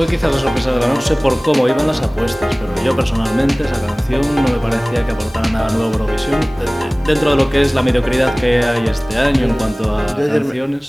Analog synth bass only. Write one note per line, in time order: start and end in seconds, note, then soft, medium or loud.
0.08 0.40 A#1 loud
0.47 0.62 G#1 medium
0.71 1.01 A#2 medium
1.30 1.40 D#1 medium
1.79 1.89 A#1 medium
1.93 2.00 A#1 medium
2.03 2.35 F1 medium
2.42 2.58 D#1 medium
2.66 3.20 F2 medium
3.40 3.47 G#1 loud
3.64 3.94 F1 loud
3.98 4.30 A#1 medium
4.37 4.53 G#1 medium
4.62 4.91 A#2 medium
5.20 5.30 D#1 medium
5.35 5.64 D#1 loud
5.69 5.79 G1 medium
5.93 6.25 F1 loud
6.32 6.48 D#1 medium
6.57 7.11 F2 medium
7.30 7.37 G#1 loud
7.54 7.84 F1 loud
7.89 8.20 A#1 loud
8.27 8.43 G#1 medium
8.52 8.81 A#2 medium
9.11 9.21 D#1 medium
9.25 9.54 D#1 medium
9.59 9.69 G1 medium
9.84 10.15 F1 loud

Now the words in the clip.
Foi quizás la sorpresa de la noche por como iban as apuestas, pero yo personalmente esa canción no me parecía que aportara nada nuevo a Eurovisión, eh, dentro de lo que es la mediocridad que hay este año en eh, cuanto a yo ayer, canciones.